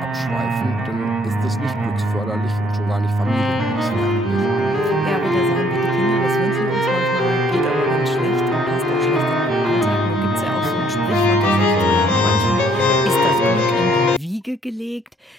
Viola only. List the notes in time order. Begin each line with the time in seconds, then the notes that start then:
3.26 C4
3.60 D4
3.77 D#4
3.93 F4
4.26 G4
4.75 G#4
4.91 G4
5.24 F4
5.56 G#4
5.73 G4
5.89 F4
6.22 G4
6.55 G#4
6.71 A#4
6.87 C5
7.19 G4
7.52 F4
7.68 G#4
7.85 G4
8.19 F4
8.51 D#4
8.67 G4
8.82 F4
9.16 D#4
9.49 G4
9.65 F4
9.81 D#4
10.13 D#4
11.12 F4
11.44 D#4
11.77 C#4
12.11 C4
12.26 D#4
12.42 F4
12.59 G4
12.75 G#4
12.92 G4
13.08 F4